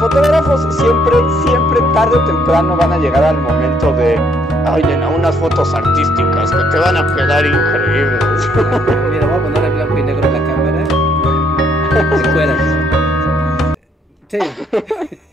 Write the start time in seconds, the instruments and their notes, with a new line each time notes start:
Already playing: string section C#3 G3 D#4, grand piano D#3 D#4 G4 A#4 C#5, glockenspiel D#6
0.11 picked electric bass D#2, grand piano D#4 G4 C#5, cajon slap
0.45 picked electric bass D#2, grand piano D#4 G4 C#5, cajon bass
0.78 picked electric bass D#2, grand piano D#4 G4 C#5, glockenspiel C#6, cajon bass, cajon slap
1.12 picked electric bass D#2, grand piano D#4 G4 C#5, glockenspiel B5, cajon bass
1.45 picked electric bass D#2, grand piano D#4 G4 C#5, glockenspiel C#6, cajon slap
1.64 cajon slap
1.79 picked electric bass D#2, grand piano D#4 G4 C#5, glockenspiel C#6, cajon slap
2.13 picked electric bass D#2, grand piano D#3 D#4 B4 C#5, string section B3, glockenspiel D#6, cajon bass
2.46 picked electric bass D#2, grand piano D#4 B4 C#5, cajon slap
2.81 picked electric bass D#2, grand piano D#4 B4 D#5, cajon slap
3.15 picked electric bass D#2, grand piano D#4 B4 C#5, cajon bass
3.48 picked electric bass D#2, grand piano D#4 B4 D#5, cajon bass, cajon slap
3.82 picked electric bass D#2, grand piano D#4 B4 D#5 B5, cajon bass
4.00 grand piano G#5, cajon slap
4.15 picked electric bass D#2, grand piano D#4 B4 C#5 F#5, cajon slap
4.33 cajon slap
4.49 picked electric bass D#2, grand piano D#4 B4 D#5 F#5, cajon slap
4.67 cajon slap
4.83 picked electric bass F#1, string section E3 A#3 F#4, grand piano E4 F#4 A#4, cajon bass
5.16 picked electric bass F#1, grand piano E4 F#4 G#4, cajon slap
5.50 picked electric bass F#1, grand piano E4 F#4 A#4, glockenspiel D#6, cajon slap
5.84 picked electric bass F#1, grand piano E4 F#4 A#4, glockenspiel E6, cajon bass
6.17 picked electric bass F#1, grand piano E4 F#4 A#4, cajon slap
6.51 picked electric bass F#1, grand piano E4 F#4 C#5, glockenspiel F#6, cajon bass
6.85 picked electric bass F#1, grand piano E4 F#4 A#4, cajon slap
7.03 cajon slap
7.19 picked electric bass F#1, grand piano E4 F#4 A#4, glockenspiel G#6, cajon slap
7.52 picked electric bass G#1, grand piano G#2 F#4 G#4 B4, string section B2 G#3, glockenspiel F#6, cajon bass
7.70 cajon slap
7.86 picked electric bass G#1, grand piano F#4 G#4 B4, cajon slap
8.20 picked electric bass G#1, grand piano F#4 G#4 B4, glockenspiel D#6, cajon slap
8.54 picked electric bass G#1, grand piano F#4 G#4 B4, cajon bass
8.87 picked electric bass G#1, grand piano F#4 G#4 B4, cajon bass, cajon slap
9.21 picked electric bass G#1, grand piano F#4 G#4 B4, cajon bass
9.55 picked electric bass G#1, grand piano F#4 G#4 B4, cajon slap
9.72 cajon slap
9.89 picked electric bass G#1, grand piano F#4 G#4 B4
10.22 picked electric bass D#2, string section C#3 G3 D#4, grand piano D#3 D#4 G4 C#5, cajon bass
10.40 cajon slap
10.56 picked electric bass D#2, grand piano D#4 G4 C#5
10.89 picked electric bass D#2, grand piano D#4 G4 C#5, cajon slap
10.93 glockenspiel C#6
11.23 picked electric bass D#2, grand piano D#4 G4 C#5, glockenspiel D#6, cajon bass
11.56 picked electric bass D#2, grand piano D#4 G4 C#5, glockenspiel A#6, cajon slap
11.90 picked electric bass D#2, grand piano D#4 G4 C#5, glockenspiel G6, cajon bass
12.23 picked electric bass D#2, grand piano D#4 G4 C#5, glockenspiel G6, cajon slap
12.41 cajon slap
12.57 picked electric bass D#2, grand piano D#4 G4 C#5, glockenspiel A#6
12.91 picked electric bass D#2, grand piano D#3 D#4 B4 C#5, string section B3, glockenspiel D#6, cajon bass
13.08 cajon slap
13.25 picked electric bass D#2, grand piano D#4 B4 C#5, cajon slap
13.59 picked electric bass D#2, grand piano D#4 B4 D#5, cajon slap